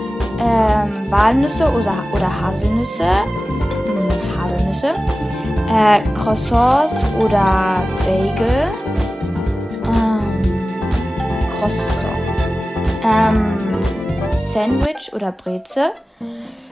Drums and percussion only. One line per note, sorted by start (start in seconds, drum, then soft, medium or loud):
0.09 closed hi-hat soft
0.09 high conga soft
0.20 kick medium
0.20 snare loud
0.20 clap loud
0.32 high conga medium
0.45 open hi-hat medium
0.45 muted conga soft
0.45 low conga medium
0.57 closed hi-hat soft
0.68 kick loud
0.68 closed hi-hat medium
0.68 muted conga soft
0.82 closed hi-hat soft
0.93 closed hi-hat medium
1.05 closed hi-hat soft
1.17 kick loud
1.17 snare loud
1.17 clap medium
1.29 closed hi-hat soft
1.41 closed hi-hat medium
1.41 low conga medium
1.54 closed hi-hat soft
1.54 high conga medium
1.54 low conga medium
1.65 kick loud
1.65 closed hi-hat medium
1.65 muted conga soft
1.80 closed hi-hat soft
1.90 closed hi-hat medium
1.90 high conga medium
2.03 closed hi-hat soft
2.03 high conga soft
2.15 kick loud
2.15 snare loud
2.15 clap medium
2.27 high conga medium
2.39 open hi-hat medium
2.39 low conga medium
2.51 closed hi-hat soft
2.63 kick loud
2.63 closed hi-hat medium
2.77 closed hi-hat soft
2.88 closed hi-hat medium
2.88 muted conga soft
3.00 closed hi-hat soft
3.12 kick loud
3.12 snare loud
3.12 clap medium
3.25 closed hi-hat soft
3.36 closed hi-hat medium
3.36 muted conga soft
3.36 low conga medium
3.49 closed hi-hat soft
3.49 high conga medium
3.49 low conga medium
3.61 kick loud
3.61 closed hi-hat medium
3.85 closed hi-hat medium
3.85 high conga medium
3.99 snare soft
3.99 closed hi-hat soft
3.99 high conga soft
4.10 kick loud
4.10 snare loud
4.10 clap medium
4.22 high conga medium
4.34 open hi-hat medium
4.34 low conga medium
4.47 closed hi-hat soft
4.59 kick loud
4.59 closed hi-hat medium
4.83 closed hi-hat medium
4.83 muted conga soft
4.95 closed hi-hat soft
5.07 kick loud
5.07 snare loud
5.07 clap medium
5.31 closed hi-hat medium
5.31 low conga medium
5.44 closed hi-hat soft
5.44 high conga medium
5.44 low conga medium
5.56 kick loud
5.56 closed hi-hat medium
5.56 muted conga soft
5.80 closed hi-hat medium
5.80 muted conga soft
5.80 high conga medium
5.94 snare soft
5.94 closed hi-hat soft
5.94 high conga medium
6.05 kick loud
6.05 high tom medium
6.17 mid tom medium
6.17 high conga medium
6.29 mid tom medium
6.29 muted conga soft
6.29 low conga medium
6.42 floor tom medium
6.54 kick loud
6.54 crash loud
6.54 muted conga soft
6.78 closed hi-hat medium
6.78 muted conga soft
6.91 closed hi-hat soft
7.02 kick loud
7.02 snare loud
7.02 clap medium
7.02 muted conga soft
7.05 clap medium
7.15 closed hi-hat soft
7.27 closed hi-hat medium
7.27 low conga medium
7.40 closed hi-hat medium
7.40 high conga medium
7.40 low conga medium
7.51 kick loud
7.51 closed hi-hat medium
7.75 closed hi-hat medium
7.75 high conga medium
7.89 closed hi-hat soft
7.98 kick loud
7.98 snare loud
7.98 clap loud
8.01 clap loud
8.12 closed hi-hat soft
8.12 high conga medium
8.25 open hi-hat medium
8.25 muted conga soft
8.37 closed hi-hat soft
8.49 kick loud
8.49 closed hi-hat medium
8.49 muted conga soft
8.63 closed hi-hat soft
8.73 closed hi-hat medium
8.73 muted conga soft
8.86 closed hi-hat soft
8.96 kick loud
8.96 snare loud
8.96 clap loud
8.96 muted conga soft
9.00 clap medium
9.11 closed hi-hat soft
9.22 closed hi-hat medium
9.22 low conga medium
9.35 closed hi-hat medium
9.35 high conga medium
9.35 low conga medium
9.47 kick loud
9.47 closed hi-hat medium
9.47 muted conga soft
9.60 closed hi-hat soft
9.71 closed hi-hat medium
9.71 high conga medium
9.84 snare soft
9.84 closed hi-hat soft
9.94 kick loud
9.94 snare loud
9.94 clap loud
9.97 clap loud
10.07 closed hi-hat soft
10.07 high conga medium
10.20 open hi-hat medium
10.20 muted conga soft
10.32 closed hi-hat soft
10.44 kick loud
10.44 closed hi-hat medium
10.44 muted conga soft
10.57 closed hi-hat soft
10.68 closed hi-hat medium
10.68 muted conga soft
10.81 closed hi-hat medium
10.92 kick loud
10.92 snare loud
10.92 clap loud
10.94 clap medium
11.16 closed hi-hat medium
11.16 muted conga soft
11.16 low conga medium
11.29 closed hi-hat medium
11.29 high conga medium
11.29 low conga medium
11.41 kick loud
11.41 closed hi-hat medium
11.41 muted conga soft
11.54 closed hi-hat soft
11.65 closed hi-hat medium
11.65 high conga medium
11.78 snare soft
11.78 closed hi-hat soft
11.89 kick medium
11.89 snare loud
11.89 clap loud
11.90 clap loud
12.02 high conga medium
12.13 open hi-hat medium
12.26 closed hi-hat soft
12.37 kick loud
12.37 closed hi-hat medium
12.37 muted conga soft
12.51 closed hi-hat soft
12.62 closed hi-hat medium
12.62 muted conga soft
12.75 closed hi-hat medium
12.85 kick loud
12.85 snare loud
12.85 clap medium
12.85 muted conga soft
12.88 clap medium
12.99 closed hi-hat soft
13.10 closed hi-hat medium
13.10 muted conga soft
13.10 low conga medium
13.23 closed hi-hat medium
13.23 high conga medium
13.23 low conga medium
13.34 kick loud
13.34 closed hi-hat medium
13.34 muted conga soft
13.49 closed hi-hat soft
13.59 closed hi-hat medium
13.59 high conga medium
13.73 snare soft
13.73 closed hi-hat soft
13.83 kick loud
13.83 snare loud
13.83 clap medium
13.83 muted conga soft
13.85 clap loud
13.96 closed hi-hat soft
13.96 high conga medium
14.09 open hi-hat medium
14.09 muted conga soft
14.09 low conga medium
14.20 closed hi-hat soft
14.32 kick loud
14.32 closed hi-hat loud
14.32 muted conga soft
14.46 closed hi-hat soft
14.57 closed hi-hat medium
14.57 muted conga soft
14.69 closed hi-hat soft
14.81 kick loud
14.81 clap medium